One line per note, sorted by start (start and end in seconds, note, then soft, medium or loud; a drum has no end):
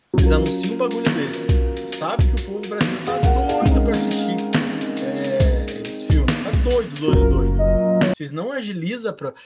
0.14 3.60 F#3 medium
0.18 3.62 C#4 medium
0.18 kick loud
0.18 closed hi-hat medium
0.22 3.64 F4 medium
0.22 2.79 A#4 medium
0.46 closed hi-hat soft
0.63 closed hi-hat medium
0.91 closed hi-hat soft
1.05 snare loud
1.05 closed hi-hat medium
1.33 closed hi-hat soft
1.49 kick medium
1.49 closed hi-hat medium
1.77 closed hi-hat soft
1.92 closed hi-hat medium
2.19 kick medium
2.19 closed hi-hat soft
2.37 closed hi-hat medium
2.63 closed hi-hat soft
2.81 snare loud
2.81 closed hi-hat medium
3.06 3.23 G#4 medium
3.06 3.22 F5 medium
3.06 closed hi-hat soft
3.23 3.49 A#4 soft
3.23 3.49 F#5 medium
3.23 kick medium
3.23 closed hi-hat medium
3.49 3.90 G#4 soft
3.49 3.90 F5 medium
3.49 closed hi-hat soft
3.62 6.64 G#3 medium
3.62 6.66 C4 medium
3.66 6.67 C#4 medium
3.66 kick loud
3.66 closed hi-hat medium
3.71 6.69 D#4 medium
3.71 6.70 A#4 medium
3.94 snare soft
3.94 closed hi-hat soft
4.11 closed hi-hat medium
4.38 closed hi-hat soft
4.53 snare medium
4.53 closed hi-hat medium
4.81 closed hi-hat soft
4.97 closed hi-hat medium
5.24 closed hi-hat soft
5.40 kick medium
5.40 closed hi-hat medium
5.68 closed hi-hat soft
5.85 closed hi-hat medium
6.10 kick medium
6.10 closed hi-hat soft
6.28 snare loud
6.28 closed hi-hat medium
6.53 kick medium
6.53 closed hi-hat soft
6.71 closed hi-hat medium
6.96 closed hi-hat soft
7.08 8.14 F#3 medium
7.12 7.76 F#1 loud
7.12 8.14 F#3 medium
7.12 8.14 A#3 medium
7.12 8.14 C#4 medium
7.12 8.14 F4 medium
7.12 7.28 A#4 loud
7.12 kick loud
7.16 8.14 F4 medium
7.20 8.14 A#4 medium
7.59 8.04 D#5 loud
8.01 8.14 C#5 loud
8.01 snare loud